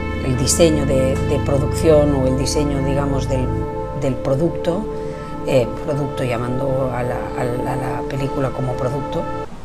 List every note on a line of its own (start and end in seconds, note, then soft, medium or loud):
0.00 3.64 A1 medium
0.00 3.65 E2 medium
0.00 3.68 A3 medium
0.00 9.45 D4 medium
0.00 9.45 E4 medium
0.00 3.65 A4 medium
0.00 9.45 A4 medium
0.00 9.45 C5 medium
3.66 9.45 A1 medium
3.66 9.45 E2 medium
3.66 9.45 A4 medium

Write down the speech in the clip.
el diseño de, producción o el diseño, digamos, del, producto, eh, producto llamando a la, a la película como producto,